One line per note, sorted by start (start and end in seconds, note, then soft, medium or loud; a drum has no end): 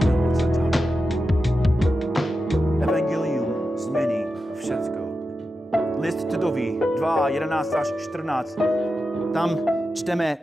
0.00 1.25 E1 loud
0.00 2.83 F#3 medium
0.00 1.07 G#3 loud
0.00 1.09 D#4 loud
0.00 0.03 E4 medium
0.00 0.71 E4 loud
0.00 0.05 F#4 medium
0.00 2.83 F#4 medium
0.00 1.14 G#4 medium
0.00 2.83 G#4 medium
0.00 0.06 B4 medium
0.00 2.83 D#5 medium
0.00 kick loud
0.00 closed hi-hat medium
0.05 0.72 F#4 medium
0.05 0.73 B4 loud
0.39 closed hi-hat medium
0.73 snare loud
0.73 clap medium
0.73 closed hi-hat loud
1.07 1.55 G#3 medium
1.07 1.56 D#4 medium
1.07 1.57 E4 medium
1.07 closed hi-hat medium
1.13 1.58 F#4 medium
1.13 1.59 G#4 medium
1.29 kick medium
1.44 1.76 B1 medium
1.44 closed hi-hat medium
1.65 kick loud
1.79 2.26 G#3 medium
1.79 2.27 D#4 medium
1.79 2.28 E4 medium
1.79 kick medium
1.79 closed hi-hat medium
1.83 2.29 F#4 medium
1.83 2.30 A#4 medium
2.01 closed hi-hat soft
2.15 snare loud
2.15 clap medium
2.15 closed hi-hat medium
2.47 2.74 G#3 medium
2.47 2.75 D#4 medium
2.47 2.75 E4 medium
2.47 closed hi-hat medium
2.52 2.83 D#2 medium
2.52 2.76 F#4 medium
2.52 2.77 A#4 medium
2.84 3.20 A3 medium
2.84 3.21 D4 medium
2.84 3.21 E4 medium
2.88 3.22 F#4 medium
2.88 3.91 C#5 medium
2.88 3.23 C#5 medium
3.42 4.21 A3 medium
3.42 4.22 D4 medium
3.42 4.23 E4 medium
3.46 4.24 F#4 medium
3.46 4.25 B4 medium
3.95 5.18 D5 medium
4.64 5.34 A3 medium
4.64 5.35 D4 medium
4.64 5.35 E4 medium
4.68 5.36 F#4 medium
4.68 5.37 E5 medium
5.72 6.07 A3 medium
5.72 6.08 D4 medium
5.72 6.09 E4 medium
5.72 6.76 E5 medium
5.77 6.10 F#4 medium
5.77 6.10 C#5 medium
6.29 7.18 A3 medium
6.29 7.19 D4 medium
6.29 7.20 E4 medium
6.33 7.21 F#4 medium
6.33 7.22 C#5 medium
6.81 7.13 B4 medium
7.16 7.68 C#5 medium
7.72 8.55 D5 medium
8.57 8.92 G#3 medium
8.57 8.93 D#4 medium
8.57 8.94 E4 medium
8.57 9.62 D#5 medium
8.62 8.95 F#4 medium
8.62 8.96 B4 loud
9.14 9.93 G#3 medium
9.14 9.94 D#4 medium
9.14 9.95 E4 medium
9.19 9.96 F#4 medium
9.19 9.97 B4 medium
9.67 10.26 E5 medium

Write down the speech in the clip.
měl od začátku. Evangelium změní všechno. List Tidovi 2, 11 až 14. Tam čteme,